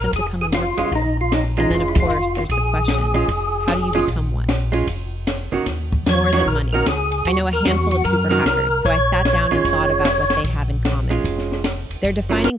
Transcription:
Already playing: tonewheel organ A#4
0.13 tonewheel organ F1 G#4, kick, ride
0.41 tonewheel organ G#4
0.52 tonewheel organ F4, snare, hi-hat pedal, ride
0.77 tonewheel organ F1, hollow-body jazz guitar G#3 C#4 F4, ride
0.92 tonewheel organ A#1 D#4, kick, ride
1.21 tonewheel organ F4
1.32 tonewheel organ D#4, snare, hi-hat pedal, ride
1.57 hollow-body jazz guitar G#3 C#4 F4, tonewheel organ D#4, ride
1.70 tonewheel organ F1, kick, ride
1.75 tonewheel organ F4
1.88 tonewheel organ E4
1.95 kick, ride
2.00 tonewheel organ F4
2.09 hi-hat pedal
2.35 tonewheel organ F4, ride
2.49 tonewheel organ A#1 G#4, kick, ride
2.88 snare, hi-hat pedal, ride
3.14 hollow-body jazz guitar G#3 C#4 F4, ride
3.28 tonewheel organ F1, kick, ride
3.68 snare, hi-hat pedal, ride
3.93 hollow-body jazz guitar G#3 C#4 F4, ride
4.08 tonewheel organ A#1, kick, ride
4.49 snare, hi-hat pedal, ride
4.72 hollow-body jazz guitar G#3 C#4 F4, ride
4.87 tonewheel organ F1, kick, ride
5.27 snare, hi-hat pedal, ride
5.52 tonewheel organ F1, hollow-body jazz guitar D#3 A#3 C#4 F#4
5.66 tonewheel organ D#2, kick, snare, ride
5.92 kick
6.06 tonewheel organ E2 C#5, snare, hi-hat pedal, ride
6.33 hollow-body jazz guitar D#3 A#3 C#4 F#4, ride
6.46 tonewheel organ A#1 A#4, kick
6.73 hollow-body jazz guitar D#3 A#3 C#4 F#4, tonewheel organ A#4
6.85 tonewheel organ C#2 G#4, snare, hi-hat pedal, ride
7.12 ride
7.25 tonewheel organ D#2 F#4, kick, ride
7.53 tonewheel organ A#4
7.65 tonewheel organ E2 F#4, snare, hi-hat pedal, ride
7.91 tonewheel organ F#4, ride
8.04 tonewheel organ F#2 A#4, kick, ride
8.30 hollow-body jazz guitar D#3 A#3 C#4 F#4, tonewheel organ A#4, ride
8.45 tonewheel organ C2, snare, hi-hat pedal, ride
8.85 tonewheel organ A#1 C#5, kick, ride
9.25 snare, hi-hat pedal, ride
9.51 tonewheel organ A#1, hollow-body jazz guitar G#3 C#4 F4, ride
9.65 tonewheel organ F1, kick, ride
10.05 snare, hi-hat pedal, ride
10.30 snare, ride
10.44 tonewheel organ A#1, kick, ride
10.85 snare, hi-hat pedal, ride
11.10 hollow-body jazz guitar G#3 C#4 F4, ride
11.24 tonewheel organ F1, kick, ride
11.38 snare
11.52 snare
11.64 snare, hi-hat pedal, ride
11.89 tonewheel organ F1, ride
12.04 tonewheel organ F#1, kick, ride
12.29 hollow-body jazz guitar F#3 A#3 C#4 F4
12.44 tonewheel organ A#4, snare, hi-hat pedal, ride

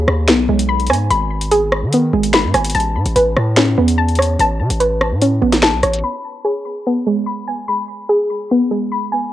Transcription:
Already playing: synth pluck G#4 B5
0.08 808-style bass D#2, cross-stick
0.28 808-style bass B1, synth pluck B3, finger snap, snare, closed hi-hat
0.49 808-style bass B1, synth pluck G#3
0.59 closed hi-hat
0.69 synth pluck B5
0.80 closed hi-hat
0.87 808-style bass G#2, synth pluck G#5, cross-stick, closed hi-hat
0.93 closed hi-hat
1.10 808-style bass G#1, synth pluck B5, closed hi-hat
1.41 closed hi-hat
1.51 synth pluck G#4, closed hi-hat
1.72 cross-stick
1.82 808-style bass D#3
1.93 synth pluck B3, closed hi-hat
2.13 808-style bass G#1, synth pluck G#3
2.23 closed hi-hat
2.33 synth pluck B5, finger snap, snare
2.44 808-style bass G#2
2.54 808-style bass G#1, synth pluck G#5, cross-stick, closed hi-hat
2.65 closed hi-hat
2.70 closed hi-hat
2.75 808-style bass A1, synth pluck A5, closed hi-hat
2.80 closed hi-hat
2.95 808-style bass A2
3.06 808-style bass A1, closed hi-hat
3.16 808-style bass A1, synth pluck B4, closed hi-hat
3.37 808-style bass A2, cross-stick
3.56 synth pluck C#4, finger snap, snare, closed hi-hat
3.78 808-style bass E2, synth pluck B3
3.88 closed hi-hat
3.98 synth pluck A5
4.08 closed hi-hat
4.15 synth pluck C#5, cross-stick, closed hi-hat
4.22 closed hi-hat
4.39 808-style bass A1, synth pluck A5, closed hi-hat
4.60 808-style bass C#3
4.70 808-style bass A1, closed hi-hat
4.80 synth pluck B4, closed hi-hat
5.01 cross-stick
5.11 808-style bass A2
5.22 synth pluck C#4, closed hi-hat
5.42 808-style bass A1, synth pluck B3
5.52 snare, closed hi-hat
5.62 synth pluck A5, finger snap, snare
5.73 808-style bass B1
5.83 808-style bass A1, synth pluck C#5, cross-stick, closed hi-hat
5.93 closed hi-hat
5.99 closed hi-hat
6.04 synth pluck B5, closed hi-hat
6.09 closed hi-hat
6.45 synth pluck G#4
6.87 synth pluck B3
7.07 synth pluck G#3
7.26 synth pluck B5
7.48 synth pluck G#5
7.68 synth pluck B5
8.09 synth pluck G#4
8.51 synth pluck B3
8.71 synth pluck G#3
8.92 synth pluck B5
9.12 synth pluck G#5

